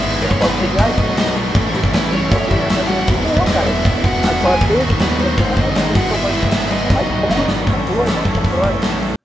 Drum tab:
CC |x-x-x-x-x-x-x-x-|x-x-x-x-x-x-x-x-|x-x-x-x-x-x-x-x-|x-x-x-x-x-x-x-x-|
HH |----------------|----------------|----------------|----------------|
SD |----o-------o---|----o-------o---|----o-------o---|----o-------o---|
BD |---o----o-o-----|o--o----o-o-----|o--o----o-o-----|o--o----o-o---o-|

CC |x-x-x-x---------|----------------|
HH |----------------|o-o-o-o-o-o-o-o-|
SD |----o---o---o-o-|----o-------o---|
BD |---o----o-------|o-----ooo-o-----|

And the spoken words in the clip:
Eu não posso dizer, ai, que injustiça, foi um problema grande. Não, cara, a, gente, a escola teve seus problemas e a gente tomou as decisões que tomar e ponto, acabou, e vamos para o próximo.